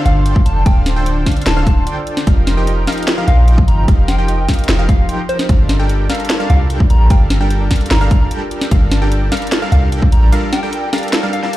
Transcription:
Already playing: D3 D4 F4 A4 C5 D5 F5
0.06 G1 C5 F5, closed hi-hat
0.16 A4
0.26 D3 D4 A4 C5 D5 G5, closed hi-hat
0.36 F5, kick
0.46 F1 F4 A5, closed hi-hat
0.56 A5
0.66 D3 D4 F4 A4 C5 F5 G5, kick, closed hi-hat
0.86 C5, snare, closed hi-hat
0.96 D3 D4 A4 C5 G5
1.06 D5, closed hi-hat
1.16 F5
1.26 D3 D4 A4 C5 F5, kick, snare, closed hi-hat
1.32 closed hi-hat
1.37 closed hi-hat
1.42 closed hi-hat
1.46 D1 F4 A5, snare, closed hi-hat
1.57 D3 D4 A4 C5 F5
1.67 C5 A5, kick, closed hi-hat
1.77 A4 A5
1.87 D3 D4 A4 C5 D5 G5, closed hi-hat
1.97 F5
2.07 F4, closed hi-hat
2.17 snare
2.27 F1 F3 F4 G4 A#4 F5, kick, closed hi-hat
2.47 C5, snare, closed hi-hat
2.57 F3 D#4 G4 A#4 G5
2.67 D#5, closed hi-hat
2.77 F5
2.87 F3 D#4 F4 G4 A#4 F5, snare, closed hi-hat
2.92 closed hi-hat
2.98 closed hi-hat
3.03 closed hi-hat
3.08 F4, snare, closed hi-hat
3.18 F3 D#4 G4 A#4 F5
3.28 A#1 C5 F5, closed hi-hat
3.38 A#4
3.48 F3 D#4 G4 A#4 D#5 G5, closed hi-hat
3.58 F5, kick
3.68 G1 F4 A#5, closed hi-hat
3.78 A#5
3.88 F3 D#4 F4 G4 A#4 F5, kick, closed hi-hat
4.08 C5 G5, snare, closed hi-hat
4.18 F3 D#4 G4 A#4 G5
4.28 D#5, closed hi-hat
4.39 F5
4.48 F3 D#4 F4 G4 A#4 F5, kick, snare, closed hi-hat
4.54 closed hi-hat
4.59 closed hi-hat
4.64 closed hi-hat
4.69 F1 F4, snare, closed hi-hat
4.79 F3 D#4 G4 A#4 F5
4.89 A#4 F5, kick, closed hi-hat
4.99 F5 C6
5.09 F3 D#4 G4 A#4 G5, closed hi-hat
5.19 C5
5.29 C5 F5, closed hi-hat
5.39 D#5, snare
5.49 G1 G3 D4 F4 A4 A#4 F5, kick, closed hi-hat
5.69 A4, snare, closed hi-hat
5.79 G3 D4 G4 A4 A#4 G5
5.89 A#4, closed hi-hat
6.00 D5
6.10 G3 D4 F4 A4 A#4 F5, snare, closed hi-hat
6.15 closed hi-hat
6.20 closed hi-hat
6.25 closed hi-hat
6.30 F4, snare, closed hi-hat
6.40 G3 D4 A4 A#4 F5
6.50 C2 A4 F5, closed hi-hat
6.60 G4
6.70 G3 D4 A4 A#4 G5, closed hi-hat
6.80 D5, kick
6.90 A1 F4 A#5, closed hi-hat
7.00 A#5
7.10 G1 G3 D4 F4 A4 A#4 F5 G5, kick, closed hi-hat
7.30 A4, snare, closed hi-hat
7.41 G3 D4 G4 A4 A#4 G5
7.51 A#4, closed hi-hat
7.61 D5
7.71 G3 D4 F4 A4 A#4 F5, kick, snare, closed hi-hat
7.76 closed hi-hat
7.81 closed hi-hat
7.86 closed hi-hat
7.91 G1 F4 A#5, snare, closed hi-hat
8.01 G3 D4 A4 A#4 F5
8.11 A4 A#5, kick, closed hi-hat
8.21 G4 A#5
8.31 G3 D4 A4 A#4 G5, closed hi-hat
8.41 D5
8.51 F4, closed hi-hat
8.61 snare
8.71 G1 G3 D4 F4 A4 A#4 F5, kick, closed hi-hat
8.91 A4, snare, closed hi-hat
9.02 G3 D4 G4 A4 A#4 G5
9.12 A#4, closed hi-hat
9.22 D5
9.32 G3 D4 F4 A4 A#4 F5, snare, closed hi-hat
9.37 closed hi-hat
9.42 closed hi-hat
9.47 closed hi-hat
9.52 F4, snare, closed hi-hat
9.62 G3 D4 A4 A#4 F5
9.72 C2 A4 F5, closed hi-hat
9.82 G4
9.92 G3 D4 A4 A#4 G5, closed hi-hat
10.02 D5, kick
10.12 A1 F4 A#5, closed hi-hat
10.22 A#5
10.32 G3 D4 F4 A4 A#4 F5, closed hi-hat
10.53 A4 G5, snare, closed hi-hat
10.63 G3 D4 G4 A4 A#4 G5
10.73 A#4, closed hi-hat
10.83 D5
10.93 G3 D4 F4 A4 A#4 F5, snare, closed hi-hat
10.98 closed hi-hat
11.03 closed hi-hat
11.08 closed hi-hat
11.13 F4, snare, closed hi-hat
11.23 G3 D4 A4 A#4 F5
11.33 A4 F5, closed hi-hat
11.43 G3 D4 G4 A4 A#4 F5 A5, snare
11.53 A#4, closed hi-hat

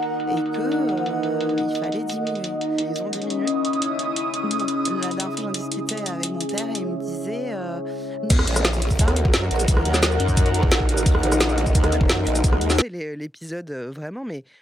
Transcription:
Already playing: D#4 A#4 D#5 F#5
0.03 closed hi-hat
0.20 closed hi-hat
0.37 closed hi-hat
0.46 closed hi-hat
0.54 closed hi-hat
0.72 closed hi-hat
0.89 closed hi-hat
0.97 closed hi-hat
1.06 closed hi-hat
1.23 closed hi-hat
1.41 closed hi-hat
1.49 closed hi-hat
1.58 closed hi-hat
1.75 closed hi-hat
1.84 closed hi-hat
1.92 closed hi-hat
2.09 closed hi-hat
2.27 closed hi-hat
2.35 closed hi-hat
2.44 closed hi-hat
2.61 closed hi-hat
2.78 C#4 G#4 E5, closed hi-hat
2.96 closed hi-hat
3.03 E4 D#6
3.13 closed hi-hat
3.22 closed hi-hat
3.30 closed hi-hat
3.47 closed hi-hat
3.65 closed hi-hat
3.73 closed hi-hat
3.82 closed hi-hat
3.99 closed hi-hat
4.16 closed hi-hat
4.34 closed hi-hat
4.51 closed hi-hat
4.59 closed hi-hat
4.68 closed hi-hat
4.85 closed hi-hat
5.03 closed hi-hat
5.11 closed hi-hat
5.20 closed hi-hat
5.37 closed hi-hat
5.54 C#5, closed hi-hat
5.72 closed hi-hat
5.89 closed hi-hat
5.97 closed hi-hat
6.06 closed hi-hat
6.23 closed hi-hat
6.40 closed hi-hat
6.49 closed hi-hat
6.58 closed hi-hat
6.75 closed hi-hat
8.30 D#2 D#3 D#4 A#4 D#5 F#5, kick, closed hi-hat, crash, cabasa
8.39 A#4, cross-stick
8.47 A#1, closed hi-hat
8.56 cross-stick, cabasa
8.65 snare, closed hi-hat, cabasa
8.73 F#5, cabasa
8.82 closed hi-hat
8.91 kick, cabasa
8.99 D#2, kick, closed hi-hat, cabasa
9.08 cross-stick, closed hi-hat
9.16 closed hi-hat
9.25 kick
9.34 F#2, snare, closed hi-hat, cabasa
9.51 A#1, closed hi-hat
9.59 closed hi-hat, cabasa
9.68 C#2, kick, closed hi-hat, cabasa
9.77 cross-stick
9.85 D#2, closed hi-hat
9.94 snare, cabasa
10.03 snare, closed hi-hat, cabasa
10.11 cabasa
10.20 F#2, closed hi-hat
10.28 kick, cabasa
10.37 kick, closed hi-hat, cabasa
10.46 closed hi-hat
10.54 closed hi-hat
10.63 kick
10.72 A#1, snare, closed hi-hat, cabasa
10.80 kick
10.89 closed hi-hat
10.97 closed hi-hat, cabasa
11.06 D#2, kick, closed hi-hat, cabasa
11.15 cross-stick
11.23 A#1, closed hi-hat
11.32 cross-stick, cabasa
11.41 snare, closed hi-hat, cabasa
11.49 cabasa
11.58 closed hi-hat
11.66 kick, cabasa
11.75 D#2, kick, closed hi-hat, cabasa
11.84 cross-stick, closed hi-hat
11.92 closed hi-hat
12.01 kick
12.09 F#2, snare, closed hi-hat, cabasa
12.27 A#1, closed hi-hat
12.35 closed hi-hat, cabasa
12.44 C#2, kick, closed hi-hat, cabasa
12.53 cross-stick
12.61 D#2, closed hi-hat
12.70 snare, cabasa
12.78 snare, closed hi-hat, cabasa

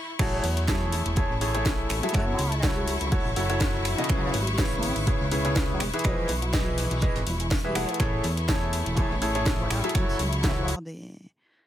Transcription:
Already playing: E3 E4 G#4 B4 D#5 C#6
0.19 A1 A3 E4 G#4 A4 C#5 C#6, finger snap, kick, closed hi-hat, crash
0.44 E2, closed hi-hat, open hi-hat
0.56 snare, closed hi-hat
0.68 A3 E4 G#4 A4 C#5, kick, snare, closed hi-hat
0.81 snare
0.92 closed hi-hat, open hi-hat
1.06 E1, snare, closed hi-hat
1.16 A3 E4 G#4 A4 C#5, kick, closed hi-hat
1.30 A1, snare
1.41 A3 E4 G#4 A4 C#5, closed hi-hat, open hi-hat
1.55 A3 E4 G#4 A4 C#5, closed hi-hat
1.66 kick, snare, closed hi-hat
1.89 A1, finger snap, closed hi-hat, open hi-hat
2.03 F#3 E4 G#4 A4 E5, closed hi-hat
2.09 closed hi-hat
2.14 F#1 F#3 E4 F#4 A4 C#5, finger snap, kick, closed hi-hat
2.38 C#2, closed hi-hat, open hi-hat
2.52 closed hi-hat
2.63 F#3 E4 F#4 A4 C#5, kick, snare, closed hi-hat
2.88 closed hi-hat, open hi-hat
3.01 C#2, closed hi-hat
3.12 F#3 E4 F#4 A4 C#5, kick, closed hi-hat
3.25 A1
3.36 F#1 F#3 E4 F#4 A4 C#5, closed hi-hat, open hi-hat
3.50 F#3 E4 F#4 A4 C#5, closed hi-hat
3.60 kick, snare, closed hi-hat
3.75 snare
3.85 finger snap, closed hi-hat, open hi-hat
3.98 C#3 E4 F#4 A4 D#5, closed hi-hat
4.04 closed hi-hat
4.09 C#2 C#3 E4 G#4 B4 C#5, finger snap, kick, closed hi-hat
4.33 G#1, closed hi-hat, open hi-hat
4.47 snare, closed hi-hat
4.58 C#3 E4 G#4 B4 C#5, kick, snare, closed hi-hat
4.72 snare
4.82 closed hi-hat, open hi-hat
4.96 G#1, snare, closed hi-hat
5.07 C#3 E4 G#4 B4 C#5, kick, closed hi-hat
5.20 C#2, snare
5.31 C#3 E4 G#4 B4 C#5, closed hi-hat, open hi-hat
5.45 C#3 E4 G#4 B4 C#5, closed hi-hat
5.56 kick, snare, closed hi-hat
5.80 E1, finger snap, closed hi-hat, open hi-hat
5.94 E3 E4 G#4 B4 E5, closed hi-hat
5.99 closed hi-hat
6.04 E1 E3 E4 G#4 B4 D#5, finger snap, kick, closed hi-hat
6.28 B1, closed hi-hat, open hi-hat
6.42 closed hi-hat
6.53 E3 E4 G#4 B4 D#5, kick, snare, closed hi-hat
6.78 snare, closed hi-hat, open hi-hat
6.91 B1, snare, closed hi-hat
7.02 E3 E4 G#4 B4 D#5, kick, closed hi-hat
7.16 G#1, snare, closed hi-hat
7.26 E1, snare, open hi-hat
7.40 closed hi-hat
7.51 kick, snare, closed hi-hat
7.64 E3 E4 G#4 B4 E5, snare
7.75 A3 E4 G#4 B4 F#5, finger snap, closed hi-hat, open hi-hat
7.89 closed hi-hat
7.94 closed hi-hat
8.00 A1 A3 E4 G#4 A4 C#5 C#6, finger snap, kick, closed hi-hat
8.24 E2, closed hi-hat, open hi-hat
8.37 snare, closed hi-hat
8.48 A3 E4 G#4 A4 C#5, kick, snare, closed hi-hat
8.62 snare
8.73 closed hi-hat, open hi-hat
8.86 E1, snare, closed hi-hat
8.97 A3 E4 G#4 A4 C#5, kick, closed hi-hat
9.10 A1, snare
9.22 A3 E4 G#4 A4 C#5, closed hi-hat, open hi-hat
9.35 A3 E4 G#4 A4 C#5, closed hi-hat
9.46 kick, snare, closed hi-hat
9.71 A1, finger snap, closed hi-hat, open hi-hat
9.84 F#3 E4 G#4 A4 E5, closed hi-hat
9.89 closed hi-hat
9.95 F#1 F#3 E4 F#4 A4 C#5, finger snap, kick, closed hi-hat
10.19 C#2, closed hi-hat, open hi-hat
10.33 closed hi-hat
10.43 F#3 E4 F#4 A4 C#5, kick, snare, closed hi-hat
10.68 closed hi-hat, open hi-hat

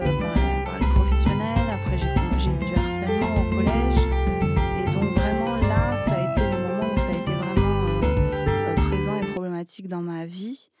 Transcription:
Already playing: B1 D3 G3 D4 G4
0.05 B4, low conga
0.20 D5, high conga
0.35 C2 C3 G4, kick, snare, low agogo
0.66 A4 C5
0.81 C2 B4, snare, high conga, low agogo
0.95 G3, kick, snare
1.11 A4, high conga
1.26 G2 G4 B4, snare, high conga, low conga, low agogo
1.56 C5, kick, snare, low agogo
1.72 A4
1.86 C2 C3
2.01 C2 G4
2.16 D3 A4, kick, snare, low agogo
2.31 C2, snare
2.47 E3, low conga
2.62 C5, high conga
2.76 F2 F3 F4, kick, snare, low agogo
3.07 G4 A4
3.21 F2 C5, snare, high conga, low agogo
3.36 A3, kick, snare
3.52 C5, high conga
3.66 C2 F4 G4, snare, high conga, low conga, low agogo
3.96 A4, kick, snare, low agogo
4.12 G4
4.26 F2 C3, high tom
4.41 F2 A4, high tom, low conga
4.57 C4 G4, kick, mid tom, low agogo
4.71 F2
4.87 F4 A4, floor tom, low conga
5.02 C5, floor tom, high conga
5.16 C2 C3 G4 C5, kick, snare, crash, low agogo
5.32 high conga
5.47 G4 B4
5.61 G2 C5 D5, snare, low agogo
5.76 G3, kick, low conga
5.92 A4
6.06 C3 E4 E5, muted clean electric guitar stroke, snare, low conga, low agogo
6.36 G2 C3 G4 C5, kick, snare, low agogo
6.52 A4, snare
6.67 G4 C5
6.82 B4, high conga
6.96 G3 C5, kick, snare, low agogo
7.12 snare, high conga
7.27 E4 D5, low conga
7.43 C5
7.55 G1 G3 G4 B4, kick, snare, low agogo
7.87 D4 B4
8.02 D2 A4 B4, snare, low agogo
8.16 D4, kick, low conga
8.32 G4
8.46 G2 G4 A4, low conga, low agogo
8.76 D2 D3 G4 A4, kick, snare, low agogo
8.92 B4
9.07 D4
9.22 A4, high conga

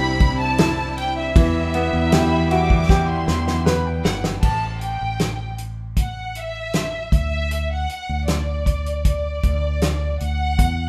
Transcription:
Already playing: C2 C3 G3 C4 D4 E4 G4 B5
0.20 kick, ride
0.40 A5
0.58 E4, snare, ride
0.97 G5, ride
1.18 E5
1.36 E2 E3 G3 B3 E4, kick, ride
1.74 B3, ride
1.93 E2
2.06 A#5
2.12 G4 B5, snare, ride
2.51 F#4 D6, ride
2.70 kick
2.89 G4, kick, snare
3.08 C6
3.28 E2, snare
3.48 snare
3.65 B4 B5, snare
3.85 G5
4.04 G1 F#5, snare
4.24 snare
4.41 A1 A5, kick, crash
4.79 G5, closed hi-hat
5.01 A1
5.19 snare, closed hi-hat
5.58 closed hi-hat
5.97 F#5, kick, closed hi-hat
6.35 E5, closed hi-hat
6.73 snare, closed hi-hat
7.12 D2 E5, kick, closed hi-hat
7.51 closed hi-hat
7.72 F#5
7.89 closed hi-hat
8.09 D2
8.28 D5, snare, closed hi-hat
8.66 kick, closed hi-hat
8.86 closed hi-hat
9.05 D5, kick, closed hi-hat
9.43 D2, kick, closed hi-hat
9.81 snare, closed hi-hat
10.20 D2 F#5, closed hi-hat
10.59 E2, kick, closed hi-hat

